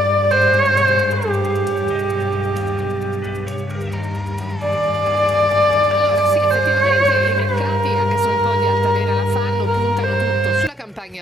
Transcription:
0.00 4.85 G2 soft
0.00 0.33 D5 medium
0.31 1.15 C5 medium
1.13 3.77 G4 medium
4.62 6.52 D5 medium
4.86 10.67 G2 medium
6.51 7.42 C5 medium
7.41 9.65 A#4 medium
9.66 10.05 A#4 medium
10.03 10.67 C5 medium

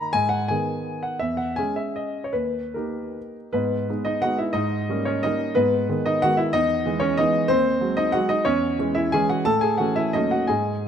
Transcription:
0.00 0.12 D#3 soft
0.00 0.12 A#3 soft
0.00 0.12 D#4 soft
0.00 0.14 A#5 medium
0.13 0.49 G#2 soft
0.13 0.31 G#5 loud
0.29 0.49 F#5 medium
0.48 1.17 D#3 soft
0.48 1.17 B3 soft
0.48 1.17 G#4 soft
0.48 1.03 G#5 medium
1.03 1.20 F#5 medium
1.19 1.57 E2 medium
1.19 1.38 E5 medium
1.37 1.57 F#5 medium
1.56 2.31 G#3 soft
1.56 2.31 C#4 soft
1.56 2.31 G#4 soft
1.56 1.76 G#5 medium
1.76 1.96 E5 medium
1.96 2.25 D#5 medium
2.24 2.34 C#5 medium
2.33 2.74 D#2 soft
2.33 2.75 B4 medium
2.74 3.50 A#3 soft
2.74 3.51 D#4 soft
2.74 3.51 G4 soft
2.74 3.35 A#4 soft
3.53 3.87 G#2 soft
3.53 3.88 B3 medium
3.53 4.05 B4 medium
3.90 4.20 G#3 soft
3.90 4.20 B3 soft
3.90 4.05 D#4 soft
4.05 4.22 D#4 medium
4.05 4.22 D#5 medium
4.22 4.52 G#3 soft
4.22 4.52 B3 soft
4.22 4.52 D#4 soft
4.22 4.38 F#4 medium
4.22 4.38 F#5 medium
4.38 4.54 E4 soft
4.38 4.54 E5 medium
4.53 4.87 G#2 medium
4.53 5.02 D#4 medium
4.53 5.05 D#5 medium
4.89 5.20 G3 soft
4.89 5.20 A#3 soft
4.89 5.05 C#4 soft
5.05 5.22 C#4 medium
5.05 5.23 C#5 medium
5.23 5.53 G3 soft
5.23 5.53 A#3 soft
5.23 5.53 C#4 soft
5.23 5.53 D#4 medium
5.23 5.55 D#5 medium
5.55 5.88 G#2 medium
5.55 5.89 B3 medium
5.55 6.06 B4 medium
5.89 6.19 D#3 soft
5.89 6.19 G#3 soft
5.89 6.20 B3 soft
6.06 6.21 D#4 medium
6.06 6.22 D#5 medium
6.22 6.51 D#3 soft
6.22 6.51 G#3 soft
6.22 6.52 B3 soft
6.22 6.38 F#4 medium
6.22 6.38 F#5 loud
6.37 6.53 E4 medium
6.37 6.53 E5 medium
6.53 6.85 E2 medium
6.53 6.99 D#4 medium
6.53 7.02 D#5 loud
6.86 7.15 E3 soft
6.86 7.16 G#3 soft
6.86 7.15 B3 soft
7.00 7.17 C#4 medium
7.00 7.17 C#5 medium
7.17 7.47 E3 soft
7.17 7.47 G#3 soft
7.17 7.47 B3 soft
7.17 7.47 D#4 medium
7.17 7.49 D#5 medium
7.48 7.81 D#2 medium
7.48 7.95 C4 medium
7.48 7.97 C5 loud
7.81 8.11 F#3 soft
7.81 8.11 G#3 soft
7.97 8.13 D#4 medium
7.97 8.14 D#5 medium
8.12 8.43 F#3 soft
8.12 8.43 G#3 soft
8.12 8.29 F#4 medium
8.12 8.29 F#5 medium
8.29 8.45 D#4 medium
8.29 8.45 D#5 medium
8.45 8.78 E2 medium
8.45 8.78 C#4 medium
8.45 8.95 C#5 medium
8.79 9.09 E3 soft
8.79 9.10 G#3 soft
8.79 9.10 C#4 soft
8.95 9.11 E4 medium
8.95 9.12 E5 medium
9.12 9.42 E3 soft
9.12 9.42 G#3 soft
9.12 9.42 C#4 soft
9.12 9.28 G#4 medium
9.12 9.29 G#5 medium
9.29 9.44 F#4 medium
9.29 9.45 F#5 medium
9.45 9.78 A2 medium
9.45 9.60 A4 medium
9.45 9.61 A5 loud
9.61 9.78 G#4 medium
9.61 9.78 G#5 medium
9.78 10.11 E3 soft
9.78 10.11 A3 soft
9.78 10.11 C#4 soft
9.78 9.95 F#4 medium
9.78 9.96 F#5 medium
9.96 10.13 E4 medium
9.96 10.14 E5 medium
10.13 10.48 D#2 soft
10.13 10.46 F#3 soft
10.13 10.46 A3 soft
10.13 10.47 C#4 soft
10.13 10.30 D#4 medium
10.13 10.31 D#5 medium
10.31 10.48 F#4 medium
10.31 10.49 F#5 medium
10.47 10.86 G#2 soft
10.47 10.88 G#4 medium
10.47 10.88 G#5 medium

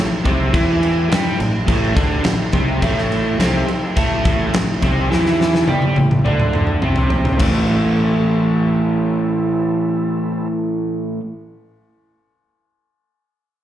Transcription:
0.00 0.23 A1 medium
0.00 0.20 A2 medium
0.00 0.50 C4 medium
0.00 0.50 E4 medium
0.00 0.52 A4 medium
0.24 0.52 C2 loud
0.24 0.52 C3 medium
0.24 0.53 C4 loud
0.24 kick loud
0.24 crash medium
0.51 1.07 E2 medium
0.51 1.10 E3 medium
0.51 2.79 A3 medium
0.51 2.79 C4 medium
0.51 2.79 E4 medium
0.51 1.10 E4 loud
0.51 kick loud
0.51 crash medium
0.83 crash medium
1.09 1.38 G2 loud
1.09 1.38 G3 medium
1.09 1.38 G4 loud
1.09 snare loud
1.09 crash medium
1.39 1.66 A1 medium
1.39 1.62 A2 medium
1.39 crash medium
1.67 1.95 A1 loud
1.67 1.94 A2 loud
1.67 1.95 A3 loud
1.67 kick loud
1.67 crash medium
1.95 2.23 D2 loud
1.95 2.24 D3 loud
1.95 2.24 D4 loud
1.95 kick loud
1.95 crash medium
2.24 2.51 A1 medium
2.24 2.48 A2 medium
2.24 snare loud
2.24 crash medium
2.52 2.81 C2 loud
2.52 2.81 C3 loud
2.52 2.82 C4 loud
2.52 kick loud
2.52 crash medium
2.81 3.36 A1 medium
2.81 3.38 A2 medium
2.81 5.08 A3 medium
2.81 3.39 A3 loud
2.81 5.08 C4 medium
2.81 5.09 E4 medium
2.81 kick loud
2.81 crash medium
2.98 snare soft
3.12 crash medium
3.39 3.66 C2 medium
3.39 3.67 C3 medium
3.39 3.68 C4 loud
3.39 snare loud
3.39 crash medium
3.68 muted fingered electric bass stroke soft
3.68 muted overdriven electric guitar stroke medium
3.68 crash medium
3.96 4.24 A2 loud
3.96 4.24 A3 loud
3.96 4.25 A4 loud
3.96 kick loud
3.96 crash medium
4.24 4.52 A1 loud
4.24 4.52 A2 medium
4.24 4.53 A3 medium
4.24 kick loud
4.24 crash medium
4.54 4.81 A1 medium
4.54 4.77 A2 medium
4.54 snare loud
4.54 crash medium
4.82 5.10 C2 loud
4.82 5.10 C3 medium
4.82 5.11 C4 loud
4.82 kick loud
4.82 crash medium
5.09 5.65 E2 medium
5.09 5.68 E3 loud
5.09 7.37 A3 medium
5.09 7.37 C4 medium
5.09 7.38 E4 medium
5.09 5.68 E4 loud
5.09 snare medium
5.26 snare soft
5.41 snare medium
5.55 snare medium
5.68 5.95 G2 medium
5.68 5.96 G3 medium
5.68 5.97 G4 loud
5.68 high tom medium
5.82 high tom medium
5.96 6.24 A1 medium
5.96 6.20 A2 medium
5.96 high tom medium
6.11 mid tom medium
6.24 6.79 D2 loud
6.24 6.81 D3 medium
6.24 6.82 D4 loud
6.24 mid tom medium
6.40 mid tom medium
6.53 mid tom loud
6.67 mid tom medium
6.81 7.36 C2 medium
6.81 7.38 C3 medium
6.81 7.39 C4 medium
6.81 mid tom loud
6.96 floor tom medium
7.10 floor tom loud
7.25 floor tom loud
7.38 11.16 A1 medium
7.38 11.19 A2 loud
7.38 11.20 E3 loud
7.38 11.21 A3 loud
7.38 10.48 C4 medium
7.38 10.48 A4 medium
7.38 kick loud
7.38 crash medium
7.42 10.48 E4 medium

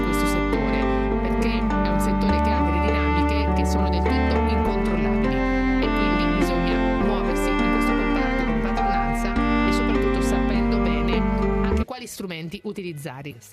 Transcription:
0.00 2.26 G1 medium
0.00 0.22 G3 medium
0.00 2.30 G3 medium
0.00 0.55 D4 loud
0.00 0.89 G5 medium
0.10 2.30 G4 medium
0.26 3.24 A4 medium
0.53 0.70 A3 loud
0.53 1.12 C4 loud
0.82 0.99 G4 loud
1.12 1.39 A3 medium
1.12 1.73 A#3 loud
1.41 1.58 A3 medium
1.70 2.32 G3 loud
1.70 1.87 D4 loud
2.29 4.62 D2 medium
2.29 2.61 A3 medium
2.29 2.57 D4 loud
2.29 5.58 D4 medium
2.59 2.87 F#3 medium
2.59 3.77 D4 loud
2.75 5.59 D5 medium
2.88 3.16 A4 loud
3.03 4.65 F#5 medium
3.18 3.46 D4 medium
3.26 7.00 A5 medium
3.47 3.75 F#3 medium
4.06 4.23 A3 loud
4.06 4.37 C4 loud
4.35 4.67 A#3 loud
4.35 4.52 A4 loud
4.65 6.97 F1 medium
4.65 4.93 G3 medium
4.65 5.25 A3 loud
4.65 7.94 F4 medium
4.77 7.94 C5 medium
4.95 5.11 G3 medium
5.14 10.30 G5 medium
5.24 5.84 C4 loud
5.24 5.41 C4 loud
5.83 6.11 A3 loud
5.83 6.43 D4 loud
6.12 6.40 F3 medium
6.41 7.02 C4 loud
6.41 6.69 F4 loud
6.71 6.99 A3 medium
7.00 9.32 D#1 medium
7.00 7.28 G3 medium
7.00 7.31 A#3 loud
7.00 9.36 G4 medium
7.28 8.20 D4 loud
7.28 9.36 A#4 medium
7.59 7.76 A#3 loud
7.89 8.05 A#4 loud
7.89 9.36 A#5 medium
8.18 8.46 A#3 medium
8.18 8.49 C4 loud
8.47 8.78 A3 loud
8.47 8.64 A#4 medium
8.77 9.38 A#3 loud
8.77 9.05 G5 loud
9.35 11.68 G1 medium
9.35 11.71 G3 medium
9.35 9.64 A#3 loud
9.35 9.96 D4 loud
9.66 9.93 G3 medium
9.77 11.71 G4 medium
9.95 10.56 C4 loud
9.95 10.23 G4 loud
10.04 11.84 A4 medium
10.24 10.52 A#3 medium
10.54 10.81 G3 medium
10.54 11.14 A#3 loud
11.12 11.73 G3 medium
11.12 11.29 A3 loud
11.42 11.58 G4 loud
11.71 11.84 D2 medium
11.71 11.84 A3 loud
11.71 11.84 A3 medium

